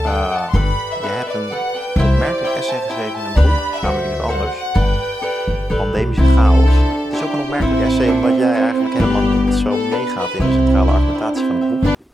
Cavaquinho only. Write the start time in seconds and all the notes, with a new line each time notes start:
0.05 D4 A4 D5 F#5
0.31 A4 D5 F#5
0.54 G4 A4 B4 D5
1.03 G4 A4 B4 D5
1.27 A4 B4 D5
1.52 G4 A4 B4 D5
1.74 A4 B4 D5
1.99 E4 G4 C5 E5
2.45 E4 G4 C5 E5
2.69 G4 C5 E5
2.90 E4 G4 C5 E5
3.36 D4 G4 B4 D5
3.83 F#4 A4 C5 D5
4.28 F#4 A4 C5 D5
4.74 G4 A4 B4 D5
5.22 G4 A4 B4 D5
5.70 G4 A4 B4 D5
6.17 E4 G4 C5 E5
6.66 E4 G4 C5 E5
6.90 G4 C5 E5
7.13 E4 G4 C5 E5
7.61 E4 A4 C5 E5
8.07 E4 A4 C5 E5
8.30 A4 C5 E5
8.54 E4 A4 C5 E5
9.00 D4 G4 B4 D5
9.47 D4 G4 B4 D5
9.91 D4 G4 B4 D5
10.40 E4 G4 C5 E5
10.87 E4 G4 C5 E5
11.14 G4 C5 E5
11.35 E4 G4 C5 E5
11.61 G4 C5 E5
11.85 D4 G4 B4 D5